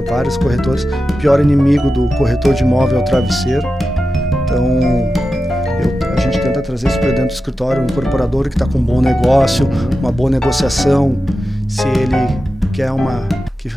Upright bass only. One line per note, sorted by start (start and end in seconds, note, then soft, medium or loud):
0.00 0.37 F2 medium
0.41 1.20 C#2 medium
1.25 1.73 F#2 loud
1.76 2.55 B1 medium
2.61 3.08 F#2 medium
3.11 3.91 F2 medium
3.96 4.44 F2 medium
4.48 5.27 A#1 medium
5.32 5.80 F2 loud
5.83 6.15 A1 medium
6.17 6.30 A1 loud
6.34 6.47 A1 medium
6.85 6.98 A1 loud
7.02 7.15 A1 medium
8.04 8.52 A1 medium
8.55 9.35 C#2 medium
9.40 9.88 F#2 medium
9.91 10.70 B1 medium
10.76 11.24 F#2 medium
11.27 12.06 G#2 medium
12.11 12.43 G#2 medium
12.46 12.61 G#2 medium
12.62 13.41 G2 medium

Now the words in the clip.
vários corretores, pior inimigo do corretor de imóvel é o travesseiro. Então, eu, a gente tenta trazer isso para dentro do escritório, o incorporador que está com um bom negócio, uhum. uma boa negociação. Se ele quer uma que